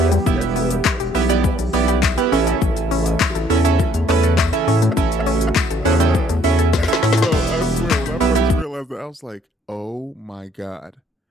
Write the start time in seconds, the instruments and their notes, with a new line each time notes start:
Already playing: analog synth bass E2, analog synth pad E3 G3 B3 G4
0.12 synth arpeggio sound G3, closed hi-hat, shaker
0.26 analog synth bass E1, synth arpeggio sound E3, synth keys B3 E4 G4 E5, kick, shaker
0.41 closed hi-hat, shaker
0.56 synth arpeggio sound B3, open hi-hat, shaker
0.71 closed hi-hat, shaker
0.85 synth arpeggio sound E5, kick, clap, tambourine, shaker
1.00 analog synth bass E1, synth arpeggio sound G4, closed hi-hat, shaker
1.14 analog synth bass B1, synth keys B3 E4 G4 E5, synth arpeggio sound B3, open hi-hat, shaker
1.29 synth arpeggio sound G3, synth keys B3 E4 G4 D5, closed hi-hat, shaker
1.44 synth arpeggio sound E3, kick, shaker
1.59 analog synth bass B1, synth arpeggio sound G3, closed hi-hat, shaker
1.73 analog synth bass B1, synth keys B3 E4 G4 D5, synth arpeggio sound B3, open hi-hat, shaker
1.88 synth arpeggio sound G4, closed hi-hat, shaker
2.03 synth arpeggio sound E5, kick, clap, tambourine, shaker
2.17 synth keys B3 E4 G4 B4, synth arpeggio sound G4, closed hi-hat, shaker
2.32 analog synth bass A1, analog synth pad C#3 A3 E4, synth keys C#4 E4 A4 E5, synth arpeggio sound C#4, open hi-hat, shaker
2.47 synth arpeggio sound A3, closed hi-hat, shaker
2.62 analog synth bass A1, synth arpeggio sound E3, kick, shaker
2.77 closed hi-hat, shaker
2.91 synth arpeggio sound C#4, open hi-hat, shaker
3.06 closed hi-hat, shaker
3.20 synth arpeggio sound E5, kick, clap, tambourine, shaker
3.35 analog synth bass A1, synth arpeggio sound A4, closed hi-hat, shaker
3.50 analog synth bass E2, synth keys C#4 E4 A4 E5, synth arpeggio sound C#4, open hi-hat, shaker
3.64 synth arpeggio sound A3, synth keys C#4 E4 A4 E5, closed hi-hat, shaker
3.79 synth arpeggio sound E3, kick, shaker
3.94 analog synth bass E2, synth arpeggio sound A3, closed hi-hat, shaker
4.09 analog synth bass E2, synth keys C#4 E4 A4 B4, synth arpeggio sound C#4, open hi-hat, shaker
4.23 synth arpeggio sound A4, closed hi-hat, shaker
4.38 synth arpeggio sound E5, kick, clap, tambourine, shaker
4.53 synth keys C#4 E4 A4 E5, synth arpeggio sound A4, closed hi-hat, shaker
4.68 analog synth bass A2, synth arpeggio sound C#4, analog synth pad F#4, open hi-hat, shaker
4.82 synth arpeggio sound A3, closed hi-hat, shaker
4.97 analog synth bass A1, synth arpeggio sound E3, synth keys C#4 E4 A4 E5, kick, shaker
5.12 closed hi-hat, shaker
5.26 synth arpeggio sound C#4, open hi-hat, shaker
5.41 closed hi-hat, shaker
5.56 synth arpeggio sound E5, kick, clap, tambourine, shaker
5.70 analog synth bass A1, synth arpeggio sound A4, closed hi-hat, shaker
5.85 analog synth bass E2, synth keys C#4 E4 A4 F#5, synth arpeggio sound C#4, open hi-hat, shaker
6.00 synth arpeggio sound A3, synth keys C#4 E4 A4 G5, closed hi-hat, shaker
6.15 synth arpeggio sound E3, kick, shaker
6.29 analog synth bass E2, synth arpeggio sound A3, closed hi-hat, shaker
6.44 analog synth bass E2, synth keys C#4 E4 A4 E5, synth arpeggio sound C#4, open hi-hat, shaker
6.59 synth arpeggio sound A4, closed hi-hat, shaker
6.73 synth arpeggio sound E5, kick, snare, tambourine, shaker
6.83 snare
6.88 synth keys C#4 E4 A4 E5, synth arpeggio sound A4, closed hi-hat, shaker
6.93 snare
7.03 analog synth bass A2, synth arpeggio sound C#4, snare, open hi-hat, shaker
7.13 snare
7.17 synth arpeggio sound A3, closed hi-hat, shaker
7.22 snare
7.32 analog synth bass E1, synth arpeggio sound E3, analog synth pad G3 B3 G4, synth keys B3 E4 G4 E5, kick, crash
7.47 closed hi-hat, shaker
7.62 synth arpeggio sound B3, open hi-hat, shaker
7.76 closed hi-hat, shaker
7.91 synth arpeggio sound E5, kick, clap, tambourine, shaker
8.06 analog synth bass E1, synth arpeggio sound G4, closed hi-hat, shaker
8.20 analog synth bass B1, synth keys B3 E4 G4 E5, synth arpeggio sound B3, open hi-hat, shaker
8.35 synth arpeggio sound G3, synth keys B3 E4 G4 E5, closed hi-hat, shaker
8.50 synth arpeggio sound E3, kick, shaker